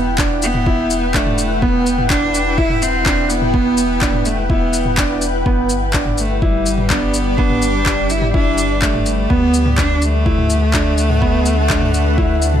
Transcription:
0.00 5.44 E1 medium
0.00 0.18 B3 medium
0.00 5.42 E4 medium
0.00 9.26 B4 medium
0.00 5.42 F#5 medium
0.00 5.42 G5 loud
0.18 0.44 D4 medium
0.18 kick loud
0.18 clap loud
0.42 1.17 B3 loud
0.42 shaker medium
0.54 mid tom medium
0.66 0.92 E4 medium
0.66 kick loud
0.90 shaker medium
1.14 1.64 A3 medium
1.14 1.39 D4 medium
1.14 kick loud
1.14 clap loud
1.26 mid tom medium
1.38 shaker medium
1.62 1.87 B3 medium
1.62 2.10 B3 loud
1.62 kick loud
1.86 shaker medium
1.98 mid tom medium
2.10 2.35 D4 medium
2.10 2.59 D4 loud
2.10 kick loud
2.10 clap loud
2.34 shaker medium
2.58 2.84 E4 loud
2.58 2.83 E4 medium
2.58 kick loud
2.70 mid tom medium
2.82 3.31 C4 loud
2.82 shaker medium
3.06 3.31 D4 medium
3.06 kick loud
3.06 clap medium
3.30 4.27 B3 loud
3.30 shaker medium
3.42 mid tom medium
3.54 3.79 B3 loud
3.54 kick loud
3.77 shaker medium
4.01 4.27 D4 medium
4.01 kick loud
4.01 clap medium
4.13 mid tom medium
4.25 4.49 A3 medium
4.25 shaker medium
4.49 5.18 B3 medium
4.49 4.75 E4 medium
4.49 kick loud
4.73 shaker medium
4.85 mid tom medium
4.97 5.23 D4 medium
4.97 kick loud
4.97 clap loud
5.22 shaker medium
5.46 9.27 G1 medium
5.46 9.26 G3 medium
5.46 5.71 B3 medium
5.46 9.26 G4 medium
5.46 9.26 D5 medium
5.46 kick loud
5.69 shaker medium
5.93 6.19 D4 medium
5.93 kick loud
5.93 clap medium
6.06 mid tom medium
6.18 6.35 A3 medium
6.18 shaker medium
6.35 6.44 A3 medium
6.42 6.92 G3 medium
6.42 6.67 E4 medium
6.42 kick loud
6.66 shaker medium
6.78 mid tom medium
6.90 7.39 B3 medium
6.90 7.15 D4 medium
6.90 kick medium
6.90 clap medium
7.14 shaker medium
7.38 7.64 B3 loud
7.38 8.12 D4 loud
7.38 kick loud
7.50 mid tom medium
7.62 shaker medium
7.86 8.11 D4 medium
7.86 kick medium
7.86 clap medium
8.10 8.34 E4 medium
8.10 shaker medium
8.22 mid tom medium
8.34 8.84 D4 loud
8.34 8.59 E4 medium
8.34 kick loud
8.58 shaker medium
8.82 9.32 A3 medium
8.82 9.07 D4 medium
8.82 kick loud
8.82 clap loud
8.94 mid tom medium
9.06 shaker medium
9.30 12.60 D2 medium
9.30 9.55 B3 loud
9.30 9.80 B3 loud
9.30 12.60 D4 medium
9.30 12.60 A4 medium
9.30 12.60 B4 medium
9.30 12.60 F#5 loud
9.30 kick loud
9.54 shaker medium
9.66 mid tom medium
9.78 10.03 D4 medium
9.78 10.04 D4 loud
9.78 kick loud
9.78 clap medium
10.02 12.60 A3 loud
10.02 shaker medium
10.26 10.51 E4 medium
10.26 kick loud
10.38 mid tom medium
10.50 shaker medium
10.74 10.99 D4 medium
10.74 kick medium
10.74 clap medium
10.98 shaker medium
11.10 mid tom medium
11.22 11.47 B3 loud
11.22 kick loud
11.46 shaker medium
11.70 11.95 D4 medium
11.70 kick loud
11.70 clap medium
11.82 mid tom medium
11.94 shaker medium
12.18 12.43 E4 medium
12.18 kick loud
12.42 shaker medium
12.54 mid tom medium

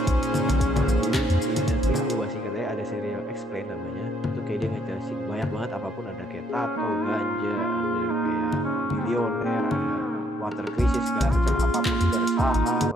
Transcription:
0.00 10.25 A#2 medium
0.00 10.25 A#3 medium
0.00 1.41 C#4 loud
0.00 10.25 C#4 medium
0.00 10.25 G#4 medium
0.00 10.25 C5 medium
0.07 0.18 A#1 loud
0.07 kick loud
0.07 closed hi-hat medium
0.07 shaker soft
0.23 closed hi-hat soft
0.23 shaker soft
0.33 0.59 A#3 medium
0.33 low conga medium
0.33 shaker medium
0.49 0.82 A#1 medium
0.49 closed hi-hat soft
0.49 frame drum medium
0.49 shaker soft
0.60 0.86 G#4 medium
0.60 kick loud
0.60 closed hi-hat medium
0.60 shaker soft
0.76 closed hi-hat soft
0.76 frame drum medium
0.76 low conga medium
0.76 shaker soft
0.87 0.98 A#1 loud
0.87 1.02 A#3 medium
0.87 shaker medium
1.02 1.13 D#4 loud
1.02 closed hi-hat soft
1.02 shaker soft
1.14 kick loud
1.14 clap medium
1.14 closed hi-hat medium
1.14 shaker soft
1.29 1.37 F2 loud
1.29 closed hi-hat soft
1.29 shaker soft
1.42 shaker medium
1.56 closed hi-hat soft
1.56 low conga medium
1.56 shaker soft
1.67 1.93 A#3 medium
1.67 kick loud
1.67 closed hi-hat medium
1.67 shaker soft
1.83 1.91 G#1 medium
1.83 closed hi-hat soft
1.83 shaker soft
1.94 2.20 G#4 medium
1.94 frame drum medium
1.94 shaker medium
2.10 closed hi-hat medium
2.10 shaker soft
4.24 low conga medium
4.62 low conga medium
5.42 low conga medium
6.49 6.75 C#4 medium
6.49 6.75 G#4 medium
6.76 6.91 A#3 medium
6.76 7.05 D#4 medium
6.92 7.03 D#4 medium
7.04 7.56 F4 loud
7.57 7.82 A#3 medium
7.57 8.12 F4 loud
7.84 8.09 G#4 medium
8.10 8.25 A#3 medium
8.10 8.63 D#4 medium
8.26 8.37 D#4 medium
8.52 low conga medium
8.64 9.00 C#4 medium
8.90 9.16 A#3 medium
8.90 low conga medium
8.99 9.08 C4 medium
9.06 9.43 A#3 medium
9.18 9.43 G#4 medium
9.44 9.59 A#3 medium
9.44 9.69 C4 medium
9.59 9.70 D#4 medium
9.71 10.21 C#4 medium
9.71 low conga medium
10.51 cross-stick medium
10.67 cross-stick medium
10.78 10.89 A#1 loud
10.78 10.93 A#3 medium
10.78 11.33 C#4 loud
10.78 kick loud
10.78 shaker soft
10.94 closed hi-hat soft
11.06 shaker medium
11.20 11.53 A#1 medium
11.20 closed hi-hat medium
11.20 frame drum medium
11.20 shaker soft
11.31 11.84 F4 loud
11.31 kick loud
11.31 shaker soft
11.47 11.73 G#4 medium
11.47 closed hi-hat soft
11.47 frame drum medium
11.58 11.69 A#1 loud
11.58 shaker medium
11.74 11.84 A#3 loud
11.74 closed hi-hat medium
11.74 shaker soft
11.85 12.39 F4 loud
11.85 11.95 F4 medium
11.85 kick loud
11.85 clap medium
11.85 shaker soft
12.00 12.09 F2 loud
12.00 closed hi-hat soft
12.00 shaker soft
12.13 12.27 A#3 medium
12.13 shaker medium
12.27 closed hi-hat medium
12.27 shaker soft
12.38 12.91 D#4 loud
12.38 kick loud
12.38 shaker soft
12.54 12.63 G#1 medium
12.54 closed hi-hat soft
12.66 shaker medium
12.81 12.91 G#4 medium
12.81 closed hi-hat medium
12.81 low conga medium
12.81 shaker soft

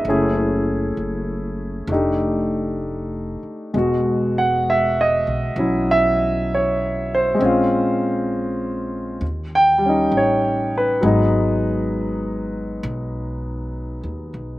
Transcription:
0.00 0.16 E5 medium
0.05 0.93 F#1 medium
0.05 1.87 A3 soft
0.05 1.91 C#4 soft
0.10 1.91 E4 soft
0.10 1.91 G#4 medium
0.97 1.85 F#1 medium
1.87 3.38 F1 medium
1.87 3.73 A3 soft
1.87 3.74 D4 soft
1.92 3.75 D#4 soft
1.92 3.76 G4 soft
3.43 muted upright bass stroke soft
3.74 5.23 E1 medium
3.74 7.40 B2 soft
3.74 7.33 G#3 soft
3.78 7.42 F#4 soft
4.38 4.66 F#5 medium
4.70 4.97 E5 medium
5.01 5.30 D#5 medium
5.27 5.55 B1 medium
5.56 7.35 B1 medium
5.56 7.40 F#3 soft
5.56 7.40 C#4 soft
5.60 7.41 E4 soft
5.91 6.46 E5 medium
6.54 7.08 C#5 medium
7.15 7.99 C5 medium
7.35 9.19 G#3 medium
7.35 9.21 C4 medium
7.41 9.18 A#1 medium
7.41 9.23 C#4 soft
7.45 9.24 F4 medium
9.21 10.08 D#2 medium
9.55 10.10 G5 medium
9.78 11.01 G3 soft
9.86 11.04 C#4 soft
9.86 11.04 D#4 soft
10.12 10.99 A1 medium
10.17 10.71 C#5 medium
10.78 11.61 B4 medium
11.01 12.79 G#1 medium
11.01 14.59 F#3 medium
11.01 14.59 G#3 soft
11.01 14.59 B3 soft
11.06 14.59 D#4 medium
12.83 14.00 B1 medium
14.04 14.32 D#2 medium
14.34 14.59 B1 medium

